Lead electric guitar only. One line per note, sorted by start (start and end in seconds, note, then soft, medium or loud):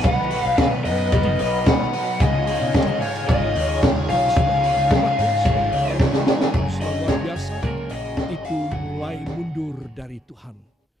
0.04 0.45 F#5 loud
0.45 0.57 F5 loud
0.58 0.65 F5 loud
0.85 1.69 D#5 loud
1.68 2.23 F#5 loud
2.21 3.01 D#5 loud
3.01 3.28 C#5 medium
3.28 3.79 D#5 medium
4.09 5.95 F5 loud
6.82 7.07 D#5 medium
7.09 7.65 C#5 medium
7.63 7.91 A#4 medium
7.91 8.47 D#5 medium
8.45 8.72 F5 medium
8.72 10.33 F#5 medium